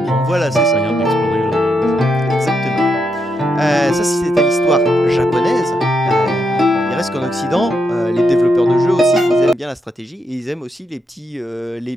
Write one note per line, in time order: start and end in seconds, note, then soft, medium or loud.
0.07 0.55 C3 medium
0.55 1.50 E3 medium
0.55 1.03 D5 medium
0.89 1.81 A#3 soft
1.03 1.51 C3 medium
1.03 1.51 A4 medium
1.51 1.97 E3 medium
1.51 1.99 A4 medium
1.82 3.89 A#3 soft
1.98 2.94 C3 medium
1.98 2.30 G4 medium
2.30 2.46 A4 medium
2.47 3.88 G3 medium
2.47 2.78 G4 medium
2.78 3.89 E4 medium
2.94 3.89 G2 medium
3.39 3.71 D3 medium
3.71 3.88 E3 medium
3.89 5.80 F3 medium
4.37 5.31 F4 medium
4.37 4.84 D5 loud
4.69 4.84 A4 soft
4.85 5.78 C3 medium
4.85 5.31 A4 medium
5.32 5.61 F4 medium
5.32 5.80 A4 medium
5.62 5.77 F4 soft
5.80 6.75 C3 medium
5.80 6.10 G4 medium
6.11 6.27 A4 medium
6.26 7.20 G3 medium
6.26 6.59 G4 medium
6.59 7.70 E4 loud
6.74 7.70 G2 medium
7.22 7.68 G3 medium
7.54 7.70 A#3 soft
7.70 9.53 F3 medium
8.16 9.12 F4 medium
8.16 8.97 D#5 soft
8.66 9.53 C3 medium
8.99 9.16 D#5 loud
9.13 9.53 F4 medium
9.13 9.30 F5 medium
9.30 9.46 D#5 medium
9.44 9.53 A4 soft
9.44 9.53 D#5 loud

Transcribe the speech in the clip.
branche. Voilà, une manière d'explorer le, le genre. Quoi. Exactement. Euh, ça, si c'était l'histoire japonaise, euh, il reste qu'en Occident, euh, les développeurs de jeux aussi, ils aiment bien la stratégie et ils aiment aussi les, petits, euh, les